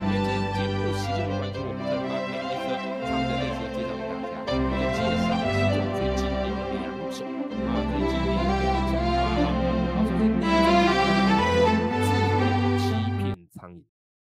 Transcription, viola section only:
\new Staff \with { instrumentName = "Viola section" } { \time 3/4 \key c \major \tempo 4 = 121 << { d'4 d'4. r8 | c'2.~ | c'2. | c'2 b4 |
c'2~ c'8 r8 | g16 c'16 g16 c'16 g16 c'16 g16 c'16 g16 c'16 g16 c'16 | a16 c'16 a16 c'16 a16 c'16 a16 c'16 a16 c'16 a16 c'16 | c'16 e'16 c'16 e'16 c'16 e'16 c'16 e'16 c'16 a16 c'16 a16 |
b16 d'16 b16 d'16 c'8 b8 a8 g8 | } \\ { g4 g4. r8 | g2. | a2. | g4 a4 g4~ |
g2~ g8 r8 | g16 e16 g16 e16 g16 e16 g16 e16 g16 e16 g16 e16 | a16 f16 a16 f16 a16 f16 a16 f16 a16 f16 a16 f16 | g16 e16 g16 e16 g16 e16 g16 e16 a16 f16 a16 f16 |
g16 d16 g16 d16 r2 | } >> }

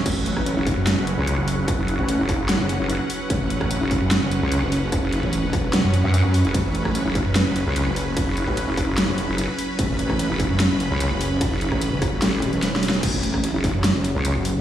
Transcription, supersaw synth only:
\new Staff \with { instrumentName = "Supersaw synth" } { \time 4/4 \key fis \minor \tempo 4 = 148 << { fis''1~ | fis''1~ | fis''1~ | fis''1 |
b''1~ | b''1~ | b''1~ | b''1 |
fis''1 | } \\ { <fis cis' b'>1~ | <fis cis' b'>1~ | <fis cis' b'>1~ | <fis cis' b'>1~ |
<fis cis' b'>1~ | <fis cis' b'>1~ | <fis cis' b'>1~ | <fis cis' b'>1 |
<fis cis' cis''>1 | } >> }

